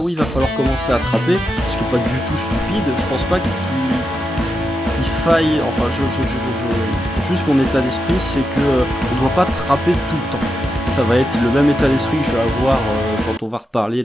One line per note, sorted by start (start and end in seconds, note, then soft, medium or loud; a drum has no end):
0.00 muted upright bass stroke soft
0.19 0.32 D2 medium
0.19 0.29 D3 medium
0.19 snare loud
0.19 open hi-hat medium
0.30 0.43 D2 medium
0.30 0.43 D3 medium
0.40 0.65 A2 medium
0.40 0.64 A3 medium
0.40 0.65 A4 medium
0.65 0.88 E2 medium
0.65 0.88 E3 medium
0.65 0.89 E4 loud
0.65 kick loud
0.65 open hi-hat medium
0.89 1.01 D2 medium
0.89 1.00 D3 medium
0.89 1.01 D4 medium
1.01 1.35 B2 medium
1.01 1.34 B3 medium
1.01 1.35 B4 medium
1.12 snare loud
1.12 open hi-hat medium
1.35 1.47 G2 loud
1.35 1.46 G3 medium
1.35 1.47 G4 loud
1.46 1.58 A2 loud
1.46 1.58 A3 medium
1.46 1.59 A4 medium
1.57 1.88 A1 medium
1.57 2.51 A2 medium
1.57 2.05 E3 medium
1.57 1.85 A3 medium
1.57 kick loud
1.57 snare loud
1.57 floor tom medium
1.61 1.82 C#4 medium
1.61 1.79 E4 loud
1.80 2.07 C#4 medium
1.80 2.09 E4 medium
1.80 floor tom medium
1.85 2.06 A3 medium
2.04 2.21 E2 medium
2.04 2.52 E3 medium
2.04 2.32 A3 medium
2.04 2.29 C#4 medium
2.04 snare loud
2.04 floor tom medium
2.09 2.26 E4 medium
2.27 2.44 F#2 medium
2.27 2.55 C#4 medium
2.27 2.56 E4 medium
2.27 floor tom medium
2.32 2.53 A3 medium
2.51 3.45 A2 medium
2.51 2.81 A2 medium
2.51 2.97 E3 medium
2.51 3.00 A3 medium
2.51 kick loud
2.51 snare loud
2.51 floor tom medium
2.55 3.00 C#4 medium
2.55 3.02 E4 loud
2.74 floor tom medium
2.97 3.29 F#2 medium
2.97 3.46 E3 medium
2.97 3.26 A3 medium
2.97 3.24 C#4 medium
2.97 snare loud
2.97 floor tom medium
3.03 3.21 E4 medium
3.21 3.49 C#4 medium
3.21 3.50 E4 medium
3.21 kick medium
3.21 floor tom medium
3.27 3.47 A3 medium
3.33 kick medium
3.44 3.74 F#2 medium
3.44 4.37 A2 medium
3.44 3.90 E3 loud
3.44 3.72 A3 medium
3.44 kick loud
3.44 snare loud
3.44 floor tom medium
3.49 3.69 C#4 loud
3.49 3.67 E4 medium
3.67 3.93 C#4 medium
3.67 3.94 E4 medium
3.67 floor tom medium
3.73 3.92 A3 medium
3.90 4.39 E3 medium
3.90 4.18 A3 medium
3.90 snare loud
3.90 floor tom medium
3.94 4.23 D2 medium
3.94 4.16 C#4 medium
3.94 4.14 E4 medium
4.14 4.41 C#4 medium
4.14 4.42 E4 medium
4.14 floor tom medium
4.19 4.40 A3 medium
4.37 4.67 A1 medium
4.37 5.31 A2 medium
4.37 4.84 E3 medium
4.37 4.86 A3 medium
4.37 kick loud
4.37 snare loud
4.37 floor tom medium
4.42 4.87 C#4 loud
4.42 4.88 E4 loud
4.61 floor tom medium
4.84 5.15 C#2 medium
4.84 5.32 E3 medium
4.84 5.12 A3 medium
4.84 5.10 C#4 medium
4.84 snare loud
4.84 floor tom medium
4.88 5.08 E4 medium
5.07 5.35 C#4 medium
5.07 5.35 E4 medium
5.07 kick medium
5.07 floor tom medium
5.13 5.34 A3 medium
5.19 kick medium
5.30 5.60 A1 medium
5.30 6.23 A2 loud
5.30 5.79 E3 medium
5.30 kick medium
5.30 snare loud
5.30 floor tom medium
5.34 5.60 A3 loud
5.34 5.58 C#4 loud
5.34 5.55 E4 loud
5.53 5.84 E4 medium
5.53 floor tom medium
5.58 5.80 A3 medium
5.58 5.82 C#4 medium
5.76 5.93 E2 medium
5.76 6.25 E3 medium
5.76 snare loud
5.76 floor tom medium
5.81 6.06 A3 medium
5.81 6.04 C#4 medium
5.81 6.01 E4 medium
6.00 6.16 F#2 medium
6.00 6.28 E4 medium
6.00 floor tom medium
6.05 6.26 A3 medium
6.05 6.27 C#4 medium
6.22 7.15 A2 medium
6.22 6.53 A2 medium
6.22 6.69 E3 medium
6.22 6.72 A3 medium
6.22 kick loud
6.22 snare loud
6.22 floor tom medium
6.27 6.73 C#4 medium
6.27 6.75 E4 medium
6.47 floor tom medium
6.70 7.01 F#2 medium
6.70 7.16 E3 medium
6.70 6.97 A3 medium
6.70 6.96 C#4 medium
6.70 snare loud
6.70 floor tom medium
6.75 6.93 E4 medium
6.93 7.19 C#4 medium
6.93 7.20 E4 medium
6.93 kick medium
6.93 floor tom medium
6.98 7.18 A3 medium
7.05 kick medium
7.16 7.46 F#2 medium
7.16 8.09 A2 medium
7.16 7.62 E3 loud
7.16 7.44 A3 medium
7.16 7.41 C#4 loud
7.16 kick medium
7.16 snare loud
7.16 floor tom medium
7.20 7.39 E4 medium
7.39 7.65 C#4 medium
7.39 7.67 E4 medium
7.39 floor tom medium
7.44 7.64 A3 medium
7.62 7.93 D2 medium
7.62 8.11 E3 medium
7.62 7.90 A3 medium
7.62 7.87 C#4 medium
7.62 snare loud
7.62 floor tom medium
7.67 7.85 E4 medium
7.85 8.12 C#4 medium
7.85 8.14 E4 medium
7.85 floor tom medium
7.90 8.12 A3 medium
8.09 8.39 A1 medium
8.09 9.01 A2 medium
8.09 8.56 E3 medium
8.09 8.58 A3 medium
8.09 8.60 C#4 loud
8.09 kick loud
8.09 snare loud
8.09 floor tom medium
8.14 8.61 E4 loud
8.33 floor tom medium
8.56 8.85 C#2 medium
8.56 9.03 E3 medium
8.56 8.84 A3 medium
8.56 snare loud
8.56 floor tom medium
8.60 8.82 C#4 medium
8.60 8.78 E4 medium
8.79 9.05 C#4 medium
8.79 9.06 E4 medium
8.79 kick medium
8.79 floor tom medium
8.84 9.04 A3 medium
8.90 kick medium
9.01 9.31 A1 medium
9.01 9.93 A2 medium
9.01 9.48 E3 loud
9.01 9.30 A3 medium
9.01 kick medium
9.01 snare loud
9.01 floor tom medium
9.05 9.28 C#4 medium
9.05 9.25 E4 medium
9.24 9.51 C#4 medium
9.24 9.52 E4 medium
9.24 floor tom medium
9.30 9.50 A3 medium
9.47 9.65 E2 medium
9.47 9.95 E3 medium
9.47 9.75 A3 medium
9.47 snare loud
9.47 floor tom medium
9.52 9.73 C#4 medium
9.52 9.70 E4 medium
9.71 9.87 F#2 medium
9.71 9.97 C#4 medium
9.71 9.98 E4 medium
9.71 floor tom medium
9.76 9.97 A3 medium
9.93 10.88 A2 loud
9.93 10.24 A2 medium
9.93 10.40 E3 medium
9.93 kick loud
9.93 snare loud
9.93 floor tom medium
9.97 10.42 A3 loud
9.97 10.44 C#4 loud
9.97 10.45 E4 loud
10.17 floor tom medium
10.41 10.70 F#2 medium
10.41 10.89 E3 medium
10.41 10.70 A3 medium
10.41 10.67 C#4 medium
10.41 snare loud
10.41 floor tom medium
10.46 10.64 E4 medium
10.64 10.92 C#4 medium
10.64 10.93 E4 medium
10.64 kick medium
10.64 floor tom medium
10.70 10.90 A3 medium
10.76 kick medium
10.86 11.17 F#2 medium
10.86 11.79 A2 medium
10.86 11.33 E3 loud
10.86 11.16 A3 medium
10.86 kick loud
10.86 snare loud
10.86 floor tom medium
10.92 11.14 C#4 loud
10.92 11.11 E4 loud
11.10 11.38 E4 medium
11.10 floor tom medium
11.14 11.35 A3 medium
11.14 11.37 C#4 medium
11.33 11.63 D2 medium
11.33 11.81 E3 medium
11.33 11.62 A3 medium
11.33 snare loud
11.33 floor tom medium
11.37 11.59 C#4 medium
11.37 11.57 E4 medium
11.56 11.83 C#4 medium
11.56 11.84 E4 medium
11.56 floor tom medium
11.62 11.82 A3 medium
11.78 12.09 A1 medium
11.78 12.71 A2 medium
11.78 12.26 E3 loud
11.78 12.28 A3 medium
11.78 kick loud
11.78 snare loud
11.78 floor tom medium
11.83 12.30 C#4 loud
11.83 12.31 E4 loud
12.01 floor tom medium
12.26 12.56 C#2 medium
12.26 12.72 E3 medium
12.26 12.53 A3 medium
12.26 snare loud
12.26 floor tom medium
12.30 12.51 C#4 medium
12.30 12.49 E4 medium
12.48 12.75 C#4 medium
12.48 12.76 E4 medium
12.48 kick medium
12.48 floor tom medium
12.53 12.73 A3 medium
12.60 kick medium
12.71 13.01 A1 medium
12.71 13.37 A2 medium
12.71 13.18 E3 loud
12.71 12.99 A3 loud
12.71 kick loud
12.71 snare loud
12.71 floor tom medium
12.75 12.97 C#4 loud
12.75 12.94 E4 loud
12.94 13.22 C#4 medium
12.94 13.24 E4 medium
12.94 floor tom medium
12.99 13.20 A3 medium
13.17 13.34 E2 medium
13.17 13.37 E3 medium
13.17 13.37 A3 medium
13.17 snare loud
13.17 floor tom medium
13.22 13.37 C#4 medium
13.22 13.37 E4 medium